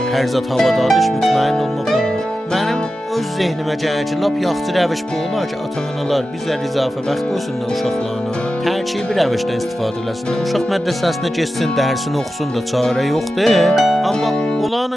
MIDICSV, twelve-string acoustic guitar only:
0, 0, Header, 1, 2, 480
1, 0, Start_track
1, 0, Key_signature, 2, "major"
1, 0, Tempo, 644468
1, 430, Time_signature, 4, 2, 24, 8
1, 10937, End_track
2, 0, Start_track
2, 0, Title_t, "Twelve-string acoustic guitar"
2, 0, Program_c, 0, 25
2, 0, Note_on_c, 0, 47, 84
2, 0, Note_on_c, 0, 54, 86
2, 0, Note_on_c, 0, 59, 84
2, 0, Note_on_c, 0, 62, 85
2, 0, Note_on_c, 0, 66, 101
2, 180, Note_off_c, 0, 66, 0
2, 189, Note_on_c, 0, 66, 49
2, 192, Note_off_c, 0, 47, 0
2, 195, Note_off_c, 0, 54, 0
2, 196, Note_off_c, 0, 59, 0
2, 198, Note_off_c, 0, 62, 0
2, 209, Note_on_c, 0, 62, 46
2, 216, Note_on_c, 0, 59, 39
2, 426, Note_on_c, 0, 45, 98
2, 429, Note_off_c, 0, 66, 0
2, 432, Note_on_c, 0, 52, 92
2, 433, Note_off_c, 0, 59, 0
2, 436, Note_on_c, 0, 57, 86
2, 439, Note_off_c, 0, 62, 0
2, 443, Note_on_c, 0, 69, 96
2, 444, Note_on_c, 0, 61, 85
2, 895, Note_off_c, 0, 45, 0
2, 897, Note_off_c, 0, 52, 0
2, 903, Note_on_c, 0, 45, 83
2, 906, Note_on_c, 0, 52, 75
2, 908, Note_off_c, 0, 57, 0
2, 911, Note_off_c, 0, 61, 0
2, 912, Note_off_c, 0, 69, 0
2, 917, Note_on_c, 0, 57, 84
2, 920, Note_on_c, 0, 61, 79
2, 921, Note_on_c, 0, 69, 81
2, 1370, Note_off_c, 0, 52, 0
2, 1379, Note_on_c, 0, 52, 62
2, 1383, Note_off_c, 0, 57, 0
2, 1385, Note_off_c, 0, 45, 0
2, 1389, Note_off_c, 0, 61, 0
2, 1392, Note_on_c, 0, 57, 66
2, 1394, Note_off_c, 0, 69, 0
2, 1398, Note_on_c, 0, 61, 63
2, 1405, Note_on_c, 0, 69, 68
2, 1615, Note_off_c, 0, 69, 0
2, 1623, Note_off_c, 0, 52, 0
2, 1624, Note_on_c, 0, 69, 49
2, 1626, Note_off_c, 0, 61, 0
2, 1629, Note_off_c, 0, 57, 0
2, 1635, Note_on_c, 0, 61, 42
2, 1648, Note_on_c, 0, 57, 43
2, 1863, Note_on_c, 0, 45, 80
2, 1865, Note_off_c, 0, 69, 0
2, 1867, Note_off_c, 0, 57, 0
2, 1869, Note_off_c, 0, 61, 0
2, 1869, Note_on_c, 0, 52, 83
2, 1876, Note_on_c, 0, 57, 92
2, 1878, Note_on_c, 0, 61, 89
2, 1880, Note_on_c, 0, 69, 77
2, 2096, Note_off_c, 0, 69, 0
2, 2105, Note_off_c, 0, 45, 0
2, 2105, Note_on_c, 0, 69, 59
2, 2108, Note_off_c, 0, 52, 0
2, 2111, Note_off_c, 0, 57, 0
2, 2112, Note_off_c, 0, 61, 0
2, 2122, Note_on_c, 0, 61, 57
2, 2134, Note_on_c, 0, 57, 46
2, 2346, Note_off_c, 0, 69, 0
2, 2350, Note_off_c, 0, 57, 0
2, 2352, Note_on_c, 0, 50, 63
2, 2354, Note_off_c, 0, 61, 0
2, 2359, Note_on_c, 0, 57, 60
2, 2366, Note_on_c, 0, 62, 62
2, 2370, Note_on_c, 0, 66, 65
2, 2582, Note_off_c, 0, 66, 0
2, 2590, Note_off_c, 0, 50, 0
2, 2591, Note_on_c, 0, 66, 39
2, 2593, Note_off_c, 0, 57, 0
2, 2596, Note_off_c, 0, 62, 0
2, 2605, Note_on_c, 0, 62, 35
2, 2616, Note_on_c, 0, 57, 36
2, 2826, Note_off_c, 0, 62, 0
2, 2827, Note_on_c, 0, 50, 54
2, 2829, Note_off_c, 0, 57, 0
2, 2829, Note_off_c, 0, 66, 0
2, 2835, Note_on_c, 0, 62, 65
2, 2838, Note_on_c, 0, 57, 55
2, 2845, Note_on_c, 0, 66, 72
2, 3299, Note_off_c, 0, 50, 0
2, 3302, Note_off_c, 0, 57, 0
2, 3302, Note_on_c, 0, 50, 51
2, 3305, Note_on_c, 0, 57, 51
2, 3316, Note_off_c, 0, 62, 0
2, 3316, Note_off_c, 0, 66, 0
2, 3319, Note_on_c, 0, 62, 53
2, 3328, Note_on_c, 0, 66, 53
2, 3538, Note_off_c, 0, 66, 0
2, 3545, Note_off_c, 0, 50, 0
2, 3547, Note_off_c, 0, 57, 0
2, 3547, Note_on_c, 0, 66, 39
2, 3553, Note_off_c, 0, 62, 0
2, 3563, Note_on_c, 0, 62, 37
2, 3572, Note_on_c, 0, 57, 33
2, 3782, Note_on_c, 0, 50, 63
2, 3783, Note_off_c, 0, 57, 0
2, 3788, Note_off_c, 0, 66, 0
2, 3790, Note_off_c, 0, 62, 0
2, 3792, Note_on_c, 0, 57, 61
2, 3799, Note_on_c, 0, 62, 65
2, 3803, Note_on_c, 0, 66, 66
2, 4014, Note_off_c, 0, 66, 0
2, 4023, Note_on_c, 0, 66, 39
2, 4025, Note_off_c, 0, 50, 0
2, 4029, Note_off_c, 0, 62, 0
2, 4031, Note_off_c, 0, 57, 0
2, 4038, Note_on_c, 0, 62, 35
2, 4045, Note_on_c, 0, 57, 35
2, 4266, Note_off_c, 0, 66, 0
2, 4267, Note_off_c, 0, 57, 0
2, 4274, Note_off_c, 0, 62, 0
2, 4275, Note_on_c, 0, 50, 63
2, 4276, Note_on_c, 0, 57, 64
2, 4282, Note_on_c, 0, 59, 70
2, 4290, Note_on_c, 0, 67, 67
2, 4502, Note_off_c, 0, 67, 0
2, 4511, Note_on_c, 0, 67, 40
2, 4512, Note_off_c, 0, 50, 0
2, 4513, Note_off_c, 0, 57, 0
2, 4514, Note_off_c, 0, 59, 0
2, 4523, Note_on_c, 0, 59, 37
2, 4535, Note_on_c, 0, 57, 33
2, 4751, Note_off_c, 0, 67, 0
2, 4751, Note_on_c, 0, 50, 60
2, 4752, Note_off_c, 0, 57, 0
2, 4757, Note_off_c, 0, 59, 0
2, 4761, Note_on_c, 0, 57, 64
2, 4770, Note_on_c, 0, 59, 63
2, 4772, Note_on_c, 0, 67, 73
2, 5227, Note_off_c, 0, 50, 0
2, 5236, Note_on_c, 0, 50, 53
2, 5237, Note_off_c, 0, 57, 0
2, 5242, Note_off_c, 0, 67, 0
2, 5244, Note_on_c, 0, 57, 56
2, 5252, Note_off_c, 0, 59, 0
2, 5255, Note_on_c, 0, 59, 61
2, 5260, Note_on_c, 0, 67, 57
2, 5466, Note_off_c, 0, 67, 0
2, 5474, Note_off_c, 0, 50, 0
2, 5475, Note_on_c, 0, 67, 40
2, 5478, Note_off_c, 0, 57, 0
2, 5484, Note_off_c, 0, 59, 0
2, 5496, Note_on_c, 0, 59, 38
2, 5504, Note_on_c, 0, 57, 31
2, 5714, Note_off_c, 0, 67, 0
2, 5720, Note_off_c, 0, 57, 0
2, 5722, Note_off_c, 0, 59, 0
2, 5723, Note_on_c, 0, 50, 58
2, 5729, Note_on_c, 0, 57, 66
2, 5730, Note_on_c, 0, 59, 68
2, 5739, Note_on_c, 0, 67, 77
2, 5950, Note_off_c, 0, 67, 0
2, 5958, Note_off_c, 0, 50, 0
2, 5959, Note_on_c, 0, 67, 46
2, 5961, Note_off_c, 0, 57, 0
2, 5962, Note_off_c, 0, 59, 0
2, 5970, Note_on_c, 0, 59, 37
2, 5981, Note_on_c, 0, 57, 39
2, 6197, Note_off_c, 0, 67, 0
2, 6202, Note_off_c, 0, 59, 0
2, 6204, Note_on_c, 0, 49, 67
2, 6207, Note_off_c, 0, 57, 0
2, 6207, Note_on_c, 0, 53, 66
2, 6213, Note_on_c, 0, 56, 79
2, 6217, Note_on_c, 0, 59, 69
2, 6220, Note_on_c, 0, 65, 70
2, 6430, Note_off_c, 0, 65, 0
2, 6439, Note_off_c, 0, 49, 0
2, 6439, Note_on_c, 0, 65, 48
2, 6441, Note_off_c, 0, 53, 0
2, 6442, Note_off_c, 0, 59, 0
2, 6443, Note_off_c, 0, 56, 0
2, 6451, Note_on_c, 0, 59, 37
2, 6466, Note_on_c, 0, 56, 33
2, 6677, Note_off_c, 0, 65, 0
2, 6679, Note_on_c, 0, 49, 58
2, 6682, Note_off_c, 0, 56, 0
2, 6683, Note_off_c, 0, 59, 0
2, 6686, Note_on_c, 0, 53, 65
2, 6691, Note_on_c, 0, 56, 64
2, 6693, Note_on_c, 0, 59, 68
2, 6695, Note_on_c, 0, 65, 76
2, 7141, Note_off_c, 0, 53, 0
2, 7150, Note_on_c, 0, 53, 54
2, 7152, Note_off_c, 0, 56, 0
2, 7157, Note_off_c, 0, 49, 0
2, 7161, Note_on_c, 0, 56, 54
2, 7164, Note_off_c, 0, 59, 0
2, 7165, Note_off_c, 0, 65, 0
2, 7173, Note_on_c, 0, 59, 47
2, 7174, Note_on_c, 0, 65, 54
2, 7376, Note_off_c, 0, 65, 0
2, 7385, Note_on_c, 0, 65, 43
2, 7393, Note_off_c, 0, 53, 0
2, 7394, Note_off_c, 0, 59, 0
2, 7398, Note_off_c, 0, 56, 0
2, 7403, Note_on_c, 0, 59, 38
2, 7412, Note_on_c, 0, 56, 38
2, 7630, Note_off_c, 0, 65, 0
2, 7634, Note_off_c, 0, 56, 0
2, 7634, Note_on_c, 0, 49, 69
2, 7636, Note_off_c, 0, 59, 0
2, 7640, Note_on_c, 0, 53, 71
2, 7643, Note_on_c, 0, 56, 68
2, 7645, Note_on_c, 0, 59, 76
2, 7649, Note_on_c, 0, 65, 77
2, 7863, Note_off_c, 0, 65, 0
2, 7872, Note_on_c, 0, 65, 41
2, 7875, Note_off_c, 0, 49, 0
2, 7877, Note_off_c, 0, 59, 0
2, 7878, Note_off_c, 0, 53, 0
2, 7879, Note_off_c, 0, 56, 0
2, 7885, Note_on_c, 0, 59, 38
2, 7894, Note_on_c, 0, 56, 33
2, 8113, Note_on_c, 0, 49, 69
2, 8114, Note_off_c, 0, 65, 0
2, 8121, Note_off_c, 0, 59, 0
2, 8121, Note_on_c, 0, 54, 71
2, 8123, Note_off_c, 0, 56, 0
2, 8126, Note_on_c, 0, 58, 78
2, 8129, Note_on_c, 0, 61, 73
2, 8133, Note_on_c, 0, 66, 79
2, 8344, Note_off_c, 0, 66, 0
2, 8353, Note_on_c, 0, 66, 40
2, 8354, Note_off_c, 0, 49, 0
2, 8358, Note_off_c, 0, 54, 0
2, 8359, Note_off_c, 0, 61, 0
2, 8361, Note_off_c, 0, 58, 0
2, 8368, Note_on_c, 0, 61, 37
2, 8379, Note_on_c, 0, 58, 34
2, 8594, Note_off_c, 0, 66, 0
2, 8595, Note_on_c, 0, 49, 58
2, 8598, Note_off_c, 0, 58, 0
2, 8600, Note_on_c, 0, 54, 60
2, 8602, Note_off_c, 0, 61, 0
2, 8607, Note_on_c, 0, 58, 62
2, 8611, Note_on_c, 0, 61, 68
2, 8613, Note_on_c, 0, 66, 61
2, 9052, Note_off_c, 0, 54, 0
2, 9061, Note_on_c, 0, 54, 47
2, 9068, Note_off_c, 0, 58, 0
2, 9075, Note_off_c, 0, 49, 0
2, 9075, Note_off_c, 0, 61, 0
2, 9077, Note_on_c, 0, 58, 49
2, 9079, Note_off_c, 0, 66, 0
2, 9084, Note_on_c, 0, 61, 54
2, 9088, Note_on_c, 0, 66, 49
2, 9298, Note_off_c, 0, 66, 0
2, 9307, Note_on_c, 0, 66, 43
2, 9308, Note_off_c, 0, 54, 0
2, 9314, Note_off_c, 0, 61, 0
2, 9316, Note_off_c, 0, 58, 0
2, 9323, Note_on_c, 0, 61, 38
2, 9329, Note_on_c, 0, 58, 33
2, 9547, Note_on_c, 0, 49, 60
2, 9549, Note_off_c, 0, 58, 0
2, 9550, Note_off_c, 0, 66, 0
2, 9552, Note_off_c, 0, 61, 0
2, 9552, Note_on_c, 0, 54, 62
2, 9558, Note_on_c, 0, 58, 67
2, 9561, Note_on_c, 0, 61, 64
2, 9566, Note_on_c, 0, 66, 71
2, 9790, Note_off_c, 0, 49, 0
2, 9791, Note_off_c, 0, 66, 0
2, 9792, Note_off_c, 0, 54, 0
2, 9796, Note_off_c, 0, 58, 0
2, 9797, Note_off_c, 0, 61, 0
2, 9800, Note_on_c, 0, 66, 43
2, 9813, Note_on_c, 0, 61, 39
2, 9822, Note_on_c, 0, 58, 37
2, 10028, Note_on_c, 0, 50, 91
2, 10031, Note_off_c, 0, 58, 0
2, 10033, Note_off_c, 0, 61, 0
2, 10034, Note_on_c, 0, 57, 95
2, 10036, Note_off_c, 0, 66, 0
2, 10036, Note_on_c, 0, 62, 95
2, 10045, Note_on_c, 0, 66, 89
2, 10505, Note_off_c, 0, 50, 0
2, 10513, Note_off_c, 0, 62, 0
2, 10514, Note_on_c, 0, 50, 81
2, 10517, Note_off_c, 0, 66, 0
2, 10519, Note_off_c, 0, 57, 0
2, 10522, Note_on_c, 0, 57, 73
2, 10529, Note_on_c, 0, 62, 81
2, 10533, Note_on_c, 0, 66, 90
2, 10937, Note_off_c, 0, 50, 0
2, 10937, Note_off_c, 0, 57, 0
2, 10937, Note_off_c, 0, 62, 0
2, 10937, Note_off_c, 0, 66, 0
2, 10937, End_track
0, 0, End_of_file